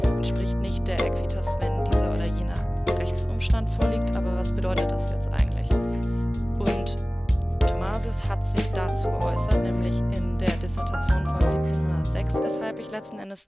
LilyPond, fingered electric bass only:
\new Staff \with { instrumentName = "Fingered electric bass" } { \clef bass \time 6/8 \key bes \mixolydian \tempo 4. = 63 bes,,4 f,,4. g,,8 | aes,,4 f,,8 f,,4 a,,8 | bes,,4 g,,4. a,,8 | bes,,4 f,,4. fes,,8 |
f,,4 g,,4. a,,8 | bes,,4 f,,4. d,8 | ees,4 bes,,8 r4. | }